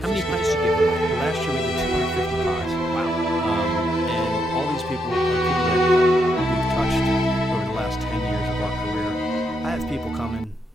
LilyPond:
<<
  \new Staff \with { instrumentName = "Violin section" } { \time 6/8 \key e \minor \tempo 4. = 46 << { g''2. | a''4. a''4. | g''8 fis''8 e''8 a''8 g''8 a''8 | b''2~ b''8. r16 | } \\ { b'2. | c''8 d''8 c''2 | b'4. e''4. | fis''2~ fis''8. r16 | } >> }
  \new Staff \with { instrumentName = "Violin section" } { \time 6/8 \key e \minor e''8 d''8 e''2 | c''8 b'8 c''8 b'8 a'8 g'8~ | g'4. a'4. | b'4. c''8 b'8 a'8 | }
  \new Staff \with { instrumentName = "Cello section" } { \time 6/8 \key e \minor a'4. g'8 fis'8 g'16 fis'16 | e'2~ e'8 r8 | fis'4. e'4. | dis'2~ dis'8 r8 | }
  \new Staff \with { instrumentName = "Viola section" } { \time 6/8 \key e \minor a'4. g'8 fis'8 g'16 fis'16 | e'2~ e'8 r8 | fis'4. e'4. | dis'2~ dis'8 r8 | }
  \new Staff \with { instrumentName = "Double bass section" } { \clef bass \time 6/8 \key e \minor e,2. | e,2. | e,4. c,4. | b,,4. dis,4~ dis,16 r16 | }
>>